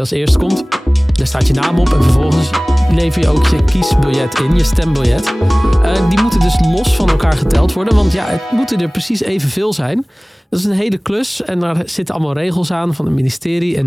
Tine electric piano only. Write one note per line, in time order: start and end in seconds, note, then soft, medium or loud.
0.27 0.48 B3 medium
0.27 0.48 C#4 medium
0.27 0.48 D#4 medium
0.27 0.48 E4 medium
0.27 0.48 F#4 loud
0.50 0.59 B3 medium
0.50 0.59 C#4 medium
0.50 0.59 D#4 medium
0.50 0.59 E4 medium
0.50 0.59 F#4 medium
1.41 1.97 B3 medium
1.41 1.97 C#4 medium
1.41 1.97 D#4 medium
1.41 1.97 E4 medium
1.41 1.97 F#4 medium
2.00 2.07 B3 medium
2.00 2.07 C#4 medium
2.00 2.07 D#4 medium
2.00 2.07 E4 medium
2.00 2.07 F#4 medium
2.09 2.30 B3 medium
2.09 2.30 C#4 medium
2.09 2.30 D#4 medium
2.09 2.30 E4 medium
2.09 2.30 F#4 loud
2.32 2.41 B3 medium
2.32 2.41 C#4 medium
2.32 2.41 D#4 medium
2.32 2.41 E4 medium
2.32 2.41 F#4 medium
3.23 3.67 B3 medium
3.23 3.67 C#4 medium
3.23 3.67 D#4 medium
3.23 3.67 E4 medium
3.23 3.67 F#4 medium
3.82 3.89 E4 medium
3.82 3.89 F#4 medium
3.82 3.89 G#4 medium
3.82 3.89 A4 medium
3.82 3.89 B4 medium
3.91 4.12 E4 loud
3.91 4.12 F#4 medium
3.91 4.12 G#4 medium
3.91 4.12 A4 medium
3.91 4.12 B4 loud
4.14 4.23 E4 medium
4.14 4.23 F#4 medium
4.14 4.23 G#4 medium
4.14 4.23 A4 medium
4.14 4.23 B4 medium
5.05 5.60 E4 medium
5.05 5.60 F#4 medium
5.05 5.60 G#4 medium
5.05 5.60 A4 medium
5.05 5.60 B4 medium
5.64 5.71 E4 medium
5.64 5.71 F#4 medium
5.64 5.71 G#4 medium
5.64 5.71 A4 medium
5.64 5.71 B4 medium
5.73 5.93 E4 loud
5.73 5.93 F#4 medium
5.73 5.93 G#4 medium
5.73 5.93 A4 medium
5.73 5.93 B4 loud
5.96 6.05 E4 medium
5.96 6.05 F#4 medium
5.96 6.05 G#4 medium
5.96 6.05 A4 medium
5.96 6.05 B4 loud
6.87 7.42 E4 medium
6.87 7.42 F#4 medium
6.87 7.42 G#4 medium
6.87 7.42 A4 medium
6.87 7.42 B4 medium
7.46 7.52 E4 medium
7.46 7.52 F#4 medium
7.46 7.52 G#4 medium
7.46 7.52 A4 medium
7.46 7.52 B4 medium
7.55 7.69 B3 medium
7.55 7.69 C#4 medium
7.55 7.69 D#4 medium
7.55 7.69 E4 medium
7.55 7.69 F#4 medium
7.91 8.07 B3 medium
7.91 8.07 C#4 medium
7.91 8.07 D#4 medium
7.91 8.07 E4 medium
7.91 8.07 F#4 medium